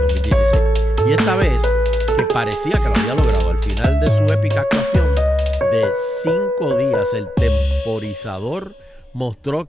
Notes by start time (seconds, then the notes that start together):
Already playing: C#2
0.09 closed hi-hat, open hi-hat
0.17 closed hi-hat
0.24 closed hi-hat
0.31 A1 C#5, closed hi-hat
0.53 A1 A4, closed hi-hat
0.75 closed hi-hat
0.97 A2 A4, closed hi-hat
1.19 A4, snare, clap, closed hi-hat
1.41 A1 G#4, closed hi-hat
1.64 B4, closed hi-hat
1.86 closed hi-hat
1.93 closed hi-hat
2.00 closed hi-hat
2.08 A4, closed hi-hat
2.19 cross-stick
2.30 G#4, closed hi-hat
2.52 closed hi-hat
2.74 A1 G#4, open hi-hat
2.96 snare, clap, closed hi-hat
3.18 A1 A4, closed hi-hat
3.24 closed hi-hat
3.29 closed hi-hat
3.35 closed hi-hat
3.40 closed hi-hat
3.62 closed hi-hat
3.70 closed hi-hat
3.77 closed hi-hat
3.84 C#2 E5, closed hi-hat
4.06 G#2 C#5, closed hi-hat
4.28 closed hi-hat
4.50 C#5, closed hi-hat
4.72 C#5, snare, clap, closed hi-hat
4.94 C#2 B4, closed hi-hat
5.17 D#5, closed hi-hat
5.39 closed hi-hat
5.46 closed hi-hat
5.53 closed hi-hat
5.61 C#5
5.83 B4
6.27 B4
6.71 C#5
6.93 B4
7.37 C#2 C#5, crash